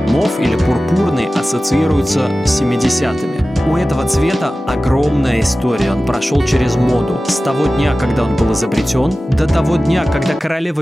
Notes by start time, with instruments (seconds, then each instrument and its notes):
Already playing: picked electric bass D2, tine electric piano F#3 B3 D4 E4 F#4 A4, tenor saxophone E4, tonewheel organ B4 F#5 A5 D6
0.08 snare
0.21 tine electric piano F#3 B3 D4, snare, closed hi-hat
0.26 tine electric piano E4 A4
0.45 picked electric bass D#2, tenor saxophone F#4, snare
0.59 picked electric bass E2, tine electric piano G3 B3 D4, kick, closed hi-hat
0.63 tine electric piano E4 F#5
0.96 tenor saxophone G4, closed hi-hat
1.19 muted picked electric bass stroke
1.32 snare, closed hi-hat
1.56 snare
1.71 picked electric bass F#2, tine electric piano E3 B3 D4 E4 G4, closed hi-hat
1.91 kick
2.07 picked electric bass G2, tenor saxophone A4, closed hi-hat
2.45 picked electric bass D2, tine electric piano G3 B3 D4 E4 F#5, tenor saxophone G4, kick, closed hi-hat
2.81 picked electric bass E2, tenor saxophone F#4, snare, closed hi-hat
3.18 closed hi-hat
3.39 picked electric bass C2, kick
3.44 tenor saxophone E4
3.56 picked electric bass C#2, tine electric piano G3 B3 C#4 E4 G4, kick, closed hi-hat
3.93 closed hi-hat
3.98 tenor saxophone G4
4.13 tine electric piano G3 B3 C#4 E4 G4, muted picked electric bass stroke, kick
4.30 snare, closed hi-hat
4.54 snare
4.67 picked electric bass B1, tine electric piano G3 B3 C#4 E4 G4, closed hi-hat
4.87 kick
5.03 picked electric bass C#2, closed hi-hat
5.08 tenor saxophone E4
5.41 picked electric bass B1, tine electric piano G3 B3 C#4 E4 G4, kick, closed hi-hat
5.66 tenor saxophone G4
5.78 picked electric bass B1, tenor saxophone E4, snare, closed hi-hat
6.14 closed hi-hat
6.35 picked electric bass G#1, kick
6.40 tenor saxophone F#4
6.51 picked electric bass A1, tine electric piano G3 B3 C#4 E4 A4, trombone section B3 C#4 E4, kick, closed hi-hat
6.89 closed hi-hat
6.93 tenor saxophone G4
7.12 muted picked electric bass stroke
7.25 snare, closed hi-hat
7.49 snare
7.63 picked electric bass B1, tine electric piano G3 B3 C#4 E4 A4, closed hi-hat
7.84 kick
7.99 picked electric bass C#2, closed hi-hat
8.04 tenor saxophone A4
8.37 picked electric bass A1, tine electric piano G3 B3 C#4 E4 A4, kick, closed hi-hat
8.42 tenor saxophone G4
8.61 tenor saxophone F#4
8.71 tenor saxophone D#4, closed hi-hat
8.77 picked electric bass B1, tenor saxophone E4, snare
9.11 closed hi-hat
9.32 picked electric bass C#2, kick
9.48 picked electric bass D2, tine electric piano F#3 C#4 D4 E4, trombone section A3 C#4 F#4, kick, closed hi-hat
9.53 tine electric piano A4
9.85 closed hi-hat
10.04 tine electric piano F#3 C#4 D4, muted picked electric bass stroke, kick, closed hi-hat
10.08 tine electric piano E4 A4
10.22 snare, closed hi-hat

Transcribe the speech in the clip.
«мов» или «пурпурный» ассоциируются с 70-ми. У этого цвета огромная история. Он прошел через моду. С того дня, когда он был изобретен, до того дня, когда королева